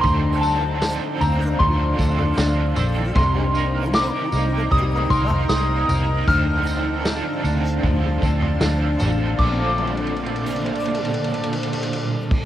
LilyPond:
<<
  \new Staff \with { instrumentName = "Synth bell" } { \time 4/4 \key bes \major \tempo 4 = 77 c'''8 a''4 bes''8 c'''4. r8 | c'''4 d'''4 ees'''8 c'''8 ees'''4 | f'''2. r4 | d'''1 | }
  \new Staff \with { instrumentName = "Ambient pad" } { \time 4/4 \key bes \major << { <d' f''>1 | <ees' g'' bes''>1 | <d' f'' a''>1 | <bes, a' c'' d''>1 | } \\ { c''1~ | c''1~ | c''1 | r1 | } >> }
  \new Staff \with { instrumentName = "Clean electric guitar" } { \time 4/4 \key bes \major d8 d'4 c'16 d'16 f8 a'8 d'8 a'8 | c8 ees'8 bes'8 ees'8 g8 bes'8 ees'8 bes'8 | d8 c'16 d'16 a'8 d'8 f8 a'8 d'8 a'8 | <bes, d a c' f' a'>1 | }
  \new Staff \with { instrumentName = "Overdriven electric guitar" } { \time 4/4 \key bes \major <d f c' d' a'>8 <c' d' a'>8 <f c' d' a'>8 <c' d'>8 <d f c' d' a'>8 <c' d' a'>8 <f c' d' a'>8 <c' d' a'>8 | <c g bes ees' bes'>8 <bes ees' bes'>8 <g bes ees' bes'>8 <bes ees' bes'>8 <c g bes ees' bes'>8 <bes ees' bes'>8 <g bes ees' bes'>8 <bes ees' bes'>8 | <d f c' d' a'>8 <c' d' a'>8 <f c' d' a'>8 <c' d' a'>8 <d f c' d' a'>8 <c' d' a'>8 <f c' d' a'>8 <c' d' a'>8 | <bes, d a c' f' a'>1 | }
  \new Staff \with { instrumentName = "Fingered electric bass" } { \clef bass \time 4/4 \key bes \major d,4~ d,16 r16 d,8 d,8 d,8 d,8 bes,,8 | c,4~ c,16 r16 c,8 c,8 c,8 c,8 c,8 | d,4~ d,16 r16 d,8 d,8 d,8 d,8 a,,8 | bes,,1 | }
  \new DrumStaff \with { instrumentName = "Drums" } \drummode { \time 4/4 <bd tamb tomfh>8 tamb8 <sn tamb>8 <tamb tomfh>8 <bd tomfh>8 <bd tamb>16 tomfh16 <sn tamb>8 <tamb tomfh>8 | <bd tamb tomfh>8 tamb8 <sn tamb>8 tamb8 <bd tomfh>8 <bd tamb>16 tomfh16 <sn tamb>8 <tamb tomfh>8 | <bd tamb tomfh>8 tamb8 <sn tamb>8 tamb8 <bd tomfh>8 <bd tamb>16 tomfh16 <sn tamb>8 <tamb tomfh>8 | <cymc bd>8 cymc32 cymr32 cymc32 cymr32 cymc32 cymr32 cymc32 cymr32 cymc32 cymr32 cymc32 cymr32 cymc32 cymr32 cymc32 cymr32 cymc32 cymr32 cymc32 cymr32 cymc32 cymr32 cymc8 <cymc bd>16 | }
>>